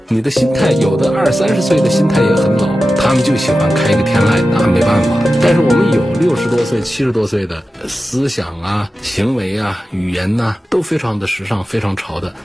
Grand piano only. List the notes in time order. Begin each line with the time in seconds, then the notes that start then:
0.36 C5
0.59 A#4
1.04 C5
1.26 D5
1.70 C5
2.16 A#4
2.38 C5
2.81 D5
3.04 C5
3.48 D5
3.93 C5
4.15 A#4
4.60 C5
4.81 D5
5.25 C5
5.70 A#4
5.92 C5
6.37 A#4
6.81 A4
7.26 A#4